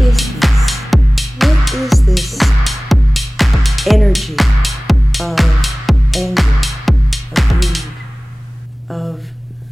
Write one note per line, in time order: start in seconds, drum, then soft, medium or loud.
0.19 open hi-hat loud
0.43 kick loud
0.43 clap loud
0.68 open hi-hat loud
0.93 kick loud
1.18 open hi-hat loud
1.42 kick loud
1.42 clap loud
1.67 open hi-hat medium
1.92 kick loud
2.17 open hi-hat loud
2.41 kick loud
2.41 clap loud
2.67 open hi-hat loud
2.91 kick loud
3.16 open hi-hat loud
3.41 kick loud
3.41 clap loud
3.53 kick medium
3.66 open hi-hat loud
3.78 open hi-hat medium
3.90 kick loud
4.15 open hi-hat loud
4.40 kick loud
4.40 clap loud
4.65 open hi-hat loud
4.90 kick loud
5.14 open hi-hat loud
5.39 kick loud
5.39 clap loud
5.64 open hi-hat loud
5.89 kick loud
6.14 open hi-hat loud
6.38 kick loud
6.38 clap loud
6.63 open hi-hat loud
6.88 kick loud
7.13 open hi-hat loud
7.37 kick loud
7.37 clap loud
7.50 kick medium
7.62 open hi-hat loud
7.75 open hi-hat medium